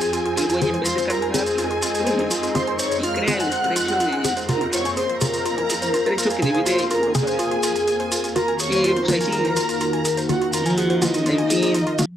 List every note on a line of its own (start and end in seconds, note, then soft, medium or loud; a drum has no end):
0.00 12.06 F2 medium
0.00 0.58 F3 medium
0.00 0.59 F3 medium
0.00 0.58 C4 medium
0.00 0.59 C4 medium
0.00 12.06 C4 medium
0.00 2.17 F4 medium
0.00 0.52 G#4 loud
0.00 0.58 G#4 medium
0.00 0.59 G#4 loud
0.00 1.50 C5 medium
0.00 0.05 C5 medium
0.00 0.58 F5 medium
0.00 1.31 F5 medium
0.00 0.52 G#5 medium
0.00 1.34 G#5 medium
0.00 closed hi-hat soft
0.00 maracas medium
0.13 0.19 F4 medium
0.13 closed hi-hat soft
0.13 maracas soft
0.26 0.29 F4 medium
0.26 closed hi-hat soft
0.37 0.43 F4 medium
0.37 closed hi-hat medium
0.37 maracas medium
0.49 0.53 G#5 medium
0.49 closed hi-hat soft
0.49 maracas soft
0.62 1.31 D#3 medium
0.62 4.45 G#3 medium
0.62 1.31 C4 medium
0.62 4.45 D#4 medium
0.62 5.38 G#4 medium
0.62 1.31 G#4 medium
0.62 0.79 G#4 medium
0.62 4.45 A#4 medium
0.62 0.65 C5 medium
0.62 4.45 C5 medium
0.62 0.79 G#5 medium
0.62 closed hi-hat soft
0.62 maracas soft
0.73 0.77 C5 medium
0.73 5.71 D#5 medium
0.73 closed hi-hat soft
0.79 5.62 A#5 medium
0.85 0.92 F4 medium
0.85 1.03 C5 medium
0.85 1.03 C6 medium
0.85 closed hi-hat medium
0.85 maracas medium
0.98 1.02 F4 medium
0.98 closed hi-hat soft
0.98 maracas medium
1.10 1.16 F4 loud
1.10 1.27 A#4 medium
1.10 1.27 A#5 medium
1.10 closed hi-hat soft
1.10 maracas soft
1.16 4.49 C6 medium
1.22 1.26 G#5 medium
1.22 closed hi-hat soft
1.34 2.52 D#3 medium
1.34 2.52 C4 medium
1.34 2.46 G#4 medium
1.34 2.52 G#4 loud
1.34 1.38 C5 medium
1.34 2.46 G#5 medium
1.34 closed hi-hat medium
1.34 maracas medium
1.46 1.50 C5 medium
1.46 closed hi-hat soft
1.46 maracas soft
1.58 1.64 F4 medium
1.58 closed hi-hat soft
1.58 maracas soft
1.71 1.74 F4 medium
1.71 closed hi-hat soft
1.82 1.89 F4 loud
1.82 closed hi-hat medium
1.82 maracas medium
1.95 1.98 G#5 medium
1.95 closed hi-hat soft
1.95 maracas soft
2.07 2.10 C5 medium
2.07 closed hi-hat soft
2.07 maracas soft
2.19 2.23 C5 medium
2.19 closed hi-hat soft
2.31 2.37 F4 loud
2.31 closed hi-hat medium
2.31 maracas medium
2.43 2.47 F4 medium
2.43 closed hi-hat soft
2.43 maracas medium
2.55 3.25 D#3 medium
2.55 3.25 C4 medium
2.55 2.61 F4 medium
2.55 3.25 G#4 loud
2.55 2.73 C5 medium
2.55 2.73 C6 medium
2.55 closed hi-hat soft
2.55 maracas soft
2.67 2.71 G#5 medium
2.67 closed hi-hat soft
2.79 2.83 C5 medium
2.79 2.97 C#5 medium
2.79 2.97 C#6 medium
2.79 closed hi-hat medium
2.79 maracas medium
2.92 2.95 C5 medium
2.92 closed hi-hat soft
2.92 maracas medium
3.03 3.10 F4 medium
3.03 3.21 F5 medium
3.03 3.21 F6 medium
3.03 closed hi-hat soft
3.03 maracas soft
3.16 3.19 F4 medium
3.16 closed hi-hat soft
3.28 4.22 D#3 medium
3.28 4.22 C4 medium
3.28 3.34 F4 medium
3.28 4.22 G#4 loud
3.28 4.39 F#5 loud
3.28 4.39 F#6 medium
3.28 closed hi-hat medium
3.28 maracas medium
3.40 3.44 G#5 medium
3.40 closed hi-hat soft
3.40 maracas soft
3.51 3.56 C5 medium
3.51 closed hi-hat soft
3.51 maracas soft
3.64 3.68 C5 medium
3.64 closed hi-hat soft
3.76 3.82 F4 loud
3.76 closed hi-hat medium
3.76 maracas medium
3.88 3.92 F4 medium
3.88 closed hi-hat soft
3.88 maracas soft
4.00 4.06 F4 medium
4.00 closed hi-hat soft
4.00 maracas soft
4.13 4.16 G#5 medium
4.13 closed hi-hat soft
4.24 4.46 D#3 medium
4.24 4.46 C4 medium
4.24 4.46 G#4 loud
4.24 4.28 C5 medium
4.24 closed hi-hat medium
4.24 maracas medium
4.37 4.40 C5 medium
4.37 closed hi-hat soft
4.37 maracas soft
4.49 5.18 C#3 medium
4.49 5.18 A#3 medium
4.49 12.06 A#3 medium
4.49 4.55 F4 loud
4.49 5.18 G#4 medium
4.49 4.66 A#4 medium
4.49 8.32 A#4 medium
4.49 12.06 A#4 medium
4.49 8.32 C5 medium
4.49 12.06 F5 medium
4.49 4.66 A#5 medium
4.49 closed hi-hat soft
4.49 maracas soft
4.61 4.65 F4 medium
4.61 8.36 F5 medium
4.61 closed hi-hat soft
4.73 4.79 F4 medium
4.73 4.90 C#5 medium
4.73 4.90 C#6 medium
4.73 closed hi-hat medium
4.73 maracas medium
4.85 4.89 G#5 medium
4.85 closed hi-hat soft
4.85 maracas soft
4.96 5.01 G#4 medium
4.96 5.15 C5 medium
4.96 5.15 C6 medium
4.96 closed hi-hat soft
4.96 maracas soft
5.09 5.13 C5 medium
5.09 closed hi-hat soft
5.21 6.39 C#3 medium
5.21 6.39 A#3 medium
5.21 5.27 F4 medium
5.21 6.39 G#4 loud
5.21 6.33 A#4 loud
5.21 6.33 A#5 medium
5.21 closed hi-hat medium
5.21 maracas medium
5.34 5.37 F4 medium
5.34 closed hi-hat soft
5.34 maracas soft
5.45 5.52 F4 medium
5.45 closed hi-hat soft
5.45 maracas soft
5.58 5.61 G#5 medium
5.58 closed hi-hat soft
5.70 5.73 G#4 medium
5.70 closed hi-hat medium
5.70 maracas medium
5.82 5.86 C5 medium
5.82 closed hi-hat soft
5.82 maracas soft
5.94 6.00 F4 medium
5.94 closed hi-hat soft
5.94 maracas soft
6.06 6.10 F4 medium
6.06 closed hi-hat soft
6.18 6.24 F4 loud
6.18 closed hi-hat medium
6.18 maracas medium
6.30 6.34 G#5 medium
6.30 closed hi-hat soft
6.30 maracas soft
6.42 7.12 C#3 medium
6.42 7.12 A#3 medium
6.42 6.46 G#4 medium
6.42 6.60 G#4 medium
6.42 7.12 G#4 medium
6.42 6.60 G#5 medium
6.42 closed hi-hat soft
6.42 maracas soft
6.55 6.58 C5 medium
6.55 closed hi-hat soft
6.66 6.73 F4 loud
6.66 6.84 C5 medium
6.66 6.84 C6 medium
6.66 closed hi-hat medium
6.66 maracas medium
6.78 6.82 F4 medium
6.78 closed hi-hat soft
6.78 maracas soft
6.91 6.97 F4 medium
6.91 7.08 A#4 medium
6.91 7.08 A#5 medium
6.91 closed hi-hat soft
6.91 maracas soft
7.03 7.06 G#5 medium
7.03 closed hi-hat soft
7.15 8.33 C#3 medium
7.15 8.33 A#3 medium
7.15 7.18 G#4 medium
7.15 8.33 G#4 loud
7.15 8.26 G#4 loud
7.15 8.26 G#5 medium
7.15 closed hi-hat medium
7.15 maracas medium
7.27 7.31 C5 medium
7.27 closed hi-hat soft
7.27 maracas soft
7.39 7.45 F4 medium
7.39 closed hi-hat soft
7.39 maracas soft
7.51 7.55 F4 medium
7.51 closed hi-hat soft
7.63 7.69 F4 loud
7.63 closed hi-hat medium
7.63 maracas medium
7.76 7.79 G#5 medium
7.76 closed hi-hat soft
7.76 maracas soft
7.87 7.91 G#4 medium
7.87 closed hi-hat soft
7.87 maracas soft
8.00 8.03 C5 medium
8.00 closed hi-hat soft
8.12 8.18 F4 loud
8.12 closed hi-hat medium
8.12 maracas medium
8.24 8.27 F4 medium
8.24 closed hi-hat soft
8.24 maracas soft
8.36 12.06 D#3 medium
8.36 9.06 D#3 medium
8.36 9.06 A#3 medium
8.36 12.06 D#4 medium
8.36 8.42 F4 loud
8.36 12.06 F#4 medium
8.36 9.06 F#4 loud
8.36 8.53 A#4 medium
8.36 8.53 A#5 medium
8.36 closed hi-hat soft
8.36 maracas soft
8.48 8.52 G#5 medium
8.48 closed hi-hat soft
8.59 8.64 G#4 medium
8.59 8.78 C#5 medium
8.59 8.78 C#6 medium
8.59 closed hi-hat medium
8.59 maracas medium
8.72 8.76 C5 medium
8.72 closed hi-hat soft
8.72 maracas soft
8.84 8.90 F4 loud
8.84 9.02 C5 medium
8.84 9.02 C6 medium
8.84 closed hi-hat soft
8.84 maracas soft
8.96 9.00 F4 medium
8.96 closed hi-hat soft
9.08 10.27 D#3 medium
9.08 10.27 A#3 medium
9.08 9.14 F4 loud
9.08 10.27 F#4 loud
9.08 10.20 A#4 loud
9.08 10.20 A#5 medium
9.08 closed hi-hat medium
9.08 maracas medium
9.21 9.24 G#5 medium
9.21 closed hi-hat soft
9.21 maracas soft
9.33 9.36 G#4 medium
9.33 closed hi-hat soft
9.33 maracas soft
9.45 9.48 C5 medium
9.45 closed hi-hat soft
9.56 9.63 F4 loud
9.56 closed hi-hat medium
9.56 maracas medium
9.69 9.73 F4 medium
9.69 closed hi-hat soft
9.69 maracas soft
9.80 9.87 F4 medium
9.80 closed hi-hat soft
9.80 maracas soft
9.93 9.97 G#5 medium
9.93 closed hi-hat soft
10.05 10.09 G#4 medium
10.05 closed hi-hat medium
10.05 maracas medium
10.17 10.21 C5 medium
10.17 closed hi-hat soft
10.17 maracas soft
10.29 10.99 D#3 medium
10.29 10.99 A#3 medium
10.29 10.35 F4 medium
10.29 10.47 F#4 medium
10.29 10.99 F#4 loud
10.29 10.47 F#5 medium
10.29 closed hi-hat soft
10.29 maracas soft
10.42 10.45 F4 medium
10.42 closed hi-hat soft
10.53 10.60 F4 loud
10.53 10.71 A#4 medium
10.53 10.71 A#5 medium
10.53 closed hi-hat medium
10.53 maracas medium
10.66 10.69 G#5 medium
10.66 closed hi-hat soft
10.66 maracas soft
10.77 10.95 F#4 medium
10.77 10.81 G#4 medium
10.77 10.95 F#5 medium
10.77 closed hi-hat soft
10.77 maracas soft
10.90 10.94 C5 medium
10.90 closed hi-hat soft
11.02 11.96 D#3 medium
11.02 11.96 A#3 medium
11.02 12.06 D#4 medium
11.02 11.08 F4 loud
11.02 11.96 F#4 loud
11.02 12.06 D#5 medium
11.02 closed hi-hat medium
11.02 maracas medium
11.14 11.18 F4 medium
11.14 closed hi-hat soft
11.14 maracas soft
11.26 11.32 F4 medium
11.26 closed hi-hat soft
11.26 maracas soft
11.38 11.42 G#5 medium
11.38 closed hi-hat soft
11.50 11.54 G#4 medium
11.50 closed hi-hat medium
11.50 maracas medium
11.62 11.68 G#4 medium
11.62 closed hi-hat soft
11.62 maracas soft
11.74 11.78 F4 medium
11.74 closed hi-hat soft
11.74 maracas soft
11.87 11.90 F4 loud
11.87 closed hi-hat soft
11.98 12.06 D#3 medium
11.98 12.06 A#3 medium
11.98 12.06 F#4 loud
11.98 12.02 F5 medium
11.98 closed hi-hat medium
11.98 maracas medium